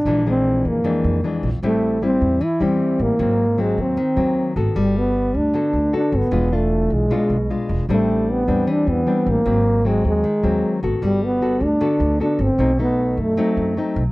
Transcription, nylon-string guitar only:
0.06 0.82 A#2 medium
0.06 0.22 E3 medium
0.06 0.23 G#3 soft
0.06 0.23 D4 medium
0.26 0.81 E3 medium
0.26 0.82 G#3 medium
0.26 0.82 D4 medium
0.84 1.61 F2 medium
0.84 1.20 E3 soft
0.84 1.20 G#3 medium
0.84 1.21 D4 medium
1.24 1.49 E3 soft
1.24 1.49 G#3 medium
1.24 1.49 D4 medium
1.63 2.39 A2 medium
1.63 1.99 G3 soft
1.63 1.99 C4 medium
1.63 1.99 E4 medium
2.02 2.41 G3 medium
2.02 2.41 C4 soft
2.02 2.41 E4 medium
2.41 3.17 E3 medium
2.60 3.16 G3 medium
2.60 3.16 C4 medium
2.60 3.16 E4 medium
3.19 3.95 G#2 medium
3.19 3.44 F#3 medium
3.19 3.44 A#3 soft
3.19 3.45 C4 medium
3.58 3.97 F#3 soft
3.58 3.97 A#3 soft
3.58 3.97 C4 medium
3.97 4.74 D#3 medium
4.16 4.53 F#3 medium
4.16 4.53 A#3 medium
4.16 4.53 C4 medium
4.56 5.12 B3 soft
4.56 5.12 F#4 medium
4.56 5.12 A4 medium
4.76 5.52 G3 medium
5.54 6.30 D3 medium
5.54 5.79 B3 soft
5.54 5.80 F#4 soft
5.54 5.80 A4 medium
5.93 6.29 B3 soft
5.93 6.29 F#4 soft
5.93 6.29 A4 medium
6.31 7.08 E3 medium
6.31 6.48 G#3 medium
6.31 6.48 D4 medium
6.31 6.49 F4 medium
6.52 7.08 D4 soft
6.52 7.08 F4 medium
7.10 7.87 B2 soft
7.10 7.36 G#3 medium
7.10 7.36 D4 soft
7.10 7.36 F4 medium
7.50 7.86 G#3 soft
7.50 7.86 D4 soft
7.50 7.86 F4 medium
7.89 8.66 A2 medium
7.89 8.45 G3 medium
7.89 8.45 C4 medium
7.89 8.45 D4 medium
8.47 9.03 G3 medium
8.47 9.03 C4 medium
8.47 9.04 D4 medium
8.67 9.44 E3 medium
9.06 9.42 G3 medium
9.06 9.43 C4 medium
9.06 9.43 D4 soft
9.45 10.22 G#2 medium
9.45 9.81 F#3 medium
9.45 9.82 A#3 medium
9.45 9.82 C4 soft
9.85 10.24 F#3 soft
9.85 10.24 A#3 soft
9.85 10.24 C4 medium
10.24 11.00 D#3 medium
10.43 10.79 F#3 medium
10.43 10.79 A#3 medium
10.43 10.80 C4 medium
10.83 11.40 B3 medium
10.83 11.41 F#4 medium
10.83 11.41 A4 medium
11.03 11.79 G3 soft
11.42 11.67 B3 soft
11.42 11.67 F#4 soft
11.42 11.67 A4 medium
11.81 12.57 D3 medium
11.81 12.17 B3 medium
11.81 12.17 F#4 soft
11.81 12.17 A4 medium
12.20 12.46 B3 soft
12.20 12.47 F#4 soft
12.20 12.47 A4 medium
12.59 13.35 B2 soft
12.59 12.71 A3 soft
12.59 12.71 C4 medium
12.59 12.71 D#4 medium
12.79 13.35 A3 medium
12.79 13.35 D#4 medium
13.37 14.11 F#3 medium
13.37 13.74 A3 medium
13.37 13.74 C4 medium
13.37 13.74 D#4 medium
13.77 14.02 A3 medium
13.77 14.02 C4 soft
13.77 14.02 D#4 medium

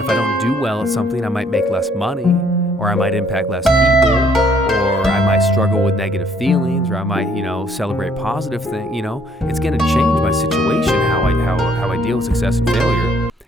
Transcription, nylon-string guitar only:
0.09 0.67 C4 soft
0.09 0.67 F4 soft
0.09 0.67 G#4 soft
0.81 1.51 A#3 medium
1.53 2.10 A#4 soft
1.53 2.10 C5 soft
1.53 2.10 C#5 medium
2.24 2.93 F3 medium
2.95 3.52 A#4 soft
2.95 3.52 C5 soft
2.95 3.52 C#5 soft
3.65 4.32 C4 medium
4.35 4.90 A#4 soft
4.35 4.90 C5 soft
4.35 4.90 E5 medium
5.05 5.73 G3 medium
5.75 6.31 A#4 soft
5.75 6.31 C5 soft
5.75 6.31 E5 soft
6.46 7.15 F3 medium
7.15 7.74 D#4 soft
7.15 7.74 F4 soft
7.15 7.74 G#4 soft
7.90 8.63 C3 medium
8.64 9.25 D#4 soft
8.64 9.26 F4 soft
8.64 9.26 G#4 soft
9.41 12.26 D#3 medium
9.79 10.14 A#3 soft
10.14 10.49 G4 soft
10.50 10.85 A#3 soft
10.87 11.21 G4 medium
11.22 11.57 A#3 soft
11.58 11.93 G4 soft
11.95 12.29 A#3 medium
12.31 13.01 A#3 medium
12.66 13.01 F4 soft
13.02 13.30 A#3 medium

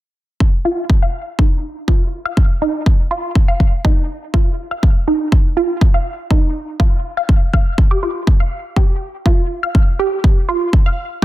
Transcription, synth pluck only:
0.65 0.71 F4 medium
1.02 1.08 F5 medium
1.39 1.45 D#4 medium
1.88 1.94 F4 medium
2.25 2.31 F5 medium
2.62 2.68 D#4 medium
3.11 3.17 F4 medium
3.48 3.54 F5 medium
3.85 3.91 D#4 medium
4.34 4.40 F4 medium
4.71 4.77 F5 medium
5.08 5.14 D#4 medium
5.57 5.63 F4 medium
5.94 6.00 F5 medium
6.30 6.36 D#4 medium
6.80 6.86 F4 medium
7.17 7.23 F5 medium
7.53 7.59 F5 medium
7.91 7.96 G4 medium
8.03 8.06 F4 medium
8.40 8.46 F5 medium
8.76 8.82 G4 medium
9.26 9.32 F4 medium
9.63 9.69 F5 medium
9.99 10.05 G4 medium
10.49 10.54 F4 medium
10.86 10.91 F5 medium

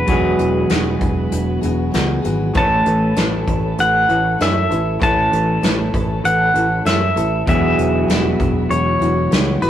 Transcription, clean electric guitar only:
0.06 2.52 E2 medium
0.06 2.53 B2 medium
0.06 2.53 F#3 medium
0.06 2.54 G#3 medium
0.06 2.54 B3 loud
0.10 2.54 G#4 medium
2.54 4.99 A2 medium
2.54 5.01 E3 medium
2.54 5.00 A3 medium
2.54 5.00 C#4 medium
2.58 5.01 A4 medium
5.00 7.45 A2 medium
5.00 7.46 E3 medium
5.00 7.46 A3 medium
5.00 7.46 C#4 medium
5.00 7.47 A4 medium
7.46 9.69 E2 medium
7.46 9.69 B2 medium
7.46 9.69 F#3 loud
7.46 9.69 G#3 medium
7.46 9.69 B3 loud
7.50 9.69 G#4 loud

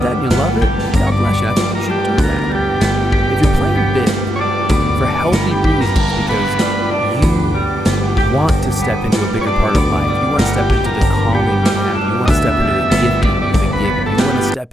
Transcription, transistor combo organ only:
0.96 1.10 A#4 loud
1.07 1.10 C#5 medium
1.12 1.71 D5 loud
1.75 1.88 A#4 medium
1.91 2.20 G4 medium
2.23 2.52 A#4 loud
2.55 2.83 G4 loud
2.84 4.05 G4 loud
4.36 4.39 C#5 medium
4.41 5.32 D5 loud
5.34 5.48 A#4 medium
5.51 5.81 G4 medium
5.81 6.26 A#4 loud
6.29 6.90 B4 loud
9.41 9.45 C#5 medium
9.46 10.37 D5 loud
10.39 10.53 A#4 medium
10.56 10.86 G4 loud
10.86 11.32 A#4 loud
11.35 11.95 G4 loud
12.26 12.29 D#5 medium
12.30 13.21 E5 loud
13.25 13.39 D5 medium
13.42 13.71 D5 medium
13.73 14.02 B4 loud
14.06 14.19 A4 medium
14.19 14.54 B3 loud
14.19 14.54 G4 loud

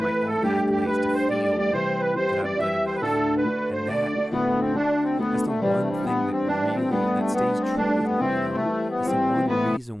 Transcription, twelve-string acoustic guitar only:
0.00 0.42 E3 medium
0.00 0.42 A3 soft
0.00 0.43 C4 medium
0.00 0.43 E4 medium
0.42 0.85 G3 medium
0.42 0.84 A3 medium
0.42 0.85 D4 medium
0.42 0.87 G4 medium
0.85 1.28 G3 medium
0.85 1.28 A3 soft
0.85 1.29 D4 medium
0.85 1.29 G4 medium
1.29 1.55 G3 medium
1.29 1.56 A3 medium
1.29 1.57 D4 medium
1.29 1.57 G4 medium
1.57 1.72 G3 medium
1.57 1.72 A3 medium
1.57 1.73 D4 soft
1.57 1.72 G4 medium
1.72 2.15 C3 medium
1.72 2.14 E3 medium
1.72 2.15 G3 medium
1.72 2.15 C4 medium
1.72 2.16 G4 medium
2.15 2.41 E3 medium
2.15 2.42 G3 medium
2.15 2.43 C4 soft
2.15 2.43 G4 medium
2.42 2.57 E3 soft
2.42 2.58 G3 medium
2.42 2.58 C4 medium
2.42 2.59 G4 medium
2.58 3.01 E3 soft
2.58 3.02 G3 medium
2.58 3.02 C4 medium
2.58 3.02 G4 medium
3.01 3.45 D2 medium
3.01 3.45 A2 medium
3.01 3.44 D3 medium
3.01 3.45 A3 medium
3.01 3.46 D4 medium
3.01 3.46 F#4 medium
3.45 3.88 D3 medium
3.45 3.88 A3 medium
3.45 3.89 D4 medium
3.45 3.89 F#4 medium
3.88 4.14 D3 medium
3.88 4.15 A3 soft
3.88 4.15 D4 medium
3.88 4.16 F#4 medium
4.15 4.31 D3 soft
4.15 4.31 A3 soft
4.15 4.31 D4 soft
4.15 4.32 F#4 soft
4.31 4.75 D2 medium
4.31 4.75 A2 medium
4.31 4.74 D3 medium
4.31 4.74 A3 medium
4.31 4.75 D4 medium
4.31 4.75 F#4 medium
4.74 5.17 D3 medium
4.74 5.17 A3 medium
4.74 5.19 D4 medium
4.74 5.19 F#4 medium
5.18 5.44 D3 medium
5.18 5.45 A3 medium
5.18 5.46 D4 medium
5.18 5.46 F#4 medium
5.45 5.61 D3 soft
5.45 5.61 A3 soft
5.45 5.61 D4 soft
5.45 5.62 F#4 medium
5.61 6.04 C3 medium
5.61 6.03 E3 medium
5.61 6.04 G3 medium
5.61 6.04 C4 medium
5.61 6.06 D4 medium
6.04 6.46 E3 medium
6.04 6.48 G3 medium
6.04 6.48 C4 medium
6.04 6.48 D4 medium
6.47 6.73 E3 medium
6.47 6.74 G3 medium
6.47 6.75 C4 medium
6.47 6.75 D4 medium
6.75 6.90 E3 soft
6.75 6.90 G3 soft
6.75 6.91 C4 medium
6.75 6.91 D4 medium
6.91 7.33 G3 medium
6.91 7.33 A3 medium
6.91 7.33 B3 medium
6.91 7.34 D4 medium
7.33 7.75 G3 medium
7.33 7.76 A3 medium
7.33 7.77 B3 medium
7.33 7.77 D4 medium
7.76 8.20 G3 medium
7.76 8.20 A3 medium
7.76 8.21 B3 medium
7.76 8.21 D4 medium
8.20 8.63 C3 medium
8.20 8.63 E3 medium
8.20 8.62 G3 medium
8.20 8.64 C4 medium
8.20 8.65 E4 medium
8.63 9.05 E3 medium
8.63 9.06 G3 medium
8.63 9.06 C4 medium
8.63 9.07 E4 medium
9.06 9.33 E3 soft
9.06 9.34 G3 medium
9.06 9.34 C4 medium
9.06 9.35 E4 medium
9.34 9.49 E3 soft
9.34 9.50 G3 medium
9.34 9.49 C4 medium
9.34 9.49 E4 medium
9.49 9.78 A2 medium
9.49 9.78 E3 medium
9.49 9.78 A3 medium
9.49 9.78 C4 medium
9.49 9.78 E4 medium

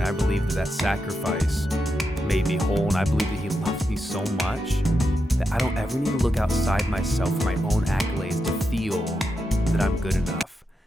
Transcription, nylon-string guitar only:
0.00 0.17 G3 medium
0.00 0.17 A3 medium
0.00 0.17 C#4 medium
0.00 0.18 E4 medium
0.00 0.18 A4 medium
0.20 0.34 G3 medium
0.20 0.34 A3 medium
0.20 0.34 C#4 medium
0.20 0.34 E4 medium
0.20 0.35 A4 loud
0.79 1.22 G3 medium
0.79 1.22 A3 medium
0.79 1.23 C#4 medium
0.79 1.23 E4 medium
0.79 1.23 A4 medium
1.26 1.34 G3 medium
1.26 1.34 A3 medium
1.26 1.34 C#4 medium
1.26 1.34 E4 medium
1.26 1.35 A4 loud
1.71 2.13 A3 medium
1.71 2.13 C#4 medium
1.71 2.13 D4 medium
1.71 2.13 F#4 medium
1.71 2.14 C#5 loud
2.16 2.57 A3 medium
2.16 2.57 C#4 medium
2.16 2.58 D4 medium
2.16 2.58 F#4 medium
2.16 2.58 C#5 medium
2.60 2.74 A3 medium
2.60 2.74 C#4 medium
2.60 2.74 D4 medium
2.60 2.75 F#4 medium
2.60 2.75 C#5 loud
3.19 3.62 A3 medium
3.19 3.62 C#4 medium
3.19 3.63 D4 medium
3.19 3.63 F#4 medium
3.19 3.63 C#5 medium
3.65 3.74 A3 medium
3.65 3.74 C#4 medium
3.65 3.74 D4 medium
3.65 3.74 F#4 medium
3.65 3.75 C#5 loud
4.09 4.52 G3 medium
4.09 4.52 B3 medium
4.09 4.53 D4 medium
4.09 4.53 F#4 medium
4.09 4.53 B4 loud
4.56 4.97 G3 medium
4.56 4.97 B3 medium
4.56 4.97 D4 medium
4.56 4.98 F#4 medium
4.56 4.98 B4 medium
5.00 5.14 G3 medium
5.00 5.14 B3 medium
5.00 5.14 D4 medium
5.00 5.14 F#4 medium
5.00 5.14 B4 loud
5.60 6.02 A3 medium
5.60 6.03 B3 medium
5.60 6.03 D4 medium
5.60 6.03 E4 medium
5.60 6.03 B4 medium
6.05 6.13 A3 loud
6.05 6.14 B3 medium
6.05 6.14 D4 medium
6.05 6.14 E4 medium
6.05 6.15 B4 loud
6.49 6.92 A3 medium
6.49 6.92 B3 medium
6.49 6.92 D4 medium
6.49 6.93 E4 medium
6.49 6.93 B4 loud
6.95 7.37 A3 medium
6.95 7.37 B3 medium
6.95 7.37 D4 medium
6.95 7.37 E4 medium
6.95 7.38 B4 medium
7.39 7.54 A3 medium
7.39 7.54 B3 medium
7.39 7.54 D4 medium
7.39 7.54 E4 medium
7.39 7.54 B4 medium
8.00 8.42 A3 medium
8.00 8.43 B3 medium
8.00 8.43 D4 medium
8.00 8.43 E4 medium
8.00 8.43 B4 medium
8.45 8.53 A3 loud
8.45 8.54 B3 medium
8.45 8.54 D4 medium
8.45 8.54 E4 medium
8.45 8.55 B4 loud
8.90 9.33 G3 medium
8.90 9.33 A3 medium
8.90 9.33 C#4 medium
8.90 9.33 E4 medium
8.90 9.33 A4 loud
9.36 9.77 G3 medium
9.36 9.77 A3 medium
9.36 9.78 C#4 medium
9.36 9.78 E4 medium
9.36 9.78 A4 medium
9.80 9.94 G3 medium
9.80 9.94 A3 medium
9.80 9.94 C#4 medium
9.80 9.95 E4 medium
9.80 9.95 A4 medium
10.26 10.43 G3 medium
10.26 10.43 A3 medium
10.26 10.43 C#4 medium
10.26 10.43 E4 medium
10.26 10.43 B4 medium

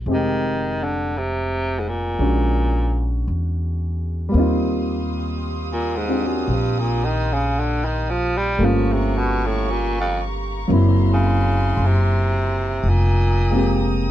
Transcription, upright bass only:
0.06 2.15 F1 medium
2.19 3.22 A#1 medium
3.28 4.30 E2 medium
4.34 6.43 D#2 medium
6.48 8.56 A#1 medium
8.59 10.67 G1 medium
10.70 11.73 F#1 medium
11.77 12.80 F#1 medium
12.83 14.10 F1 medium

